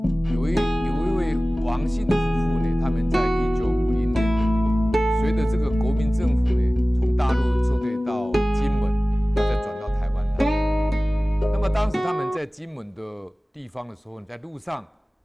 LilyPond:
<<
  \new Staff \with { instrumentName = "Nylon-string guitar" } { \time 4/4 \key gis \phrygian \tempo 4 = 58 r8 gis'4 r8 gis'4 fis'4 | e'8. a'2~ a'16 b'4 | gis'4 gis'4 dis'8 dis'4 fis'8 | }
  \new Staff \with { instrumentName = "Felt piano" } { \time 4/4 \key gis \phrygian e16 b16 e'16 b16 e'16 b16 e'16 b16 e16 b16 e'16 b16 e'16 b16 e'16 b16 | a16 a16 a16 a16 a16 a16 a16 a16 b16 fis'16 b16 fis'16 b16 fis'16 b16 fis'16 | gis4 <gis' bis' dis''>4 <gis' bis' dis''>4 <gis' bis' dis''>4 | }
  \new Staff \with { instrumentName = "Sub bass" } { \clef bass \time 4/4 \key gis \phrygian e,,8. e,,8. e,,8 e,,4. gis,,8 | a,,8. a,,8. a,,8 b,,8 b,,4 r8 | gis,,4~ gis,,16 r16 fis,,8 gis,,4. r8 | }
>>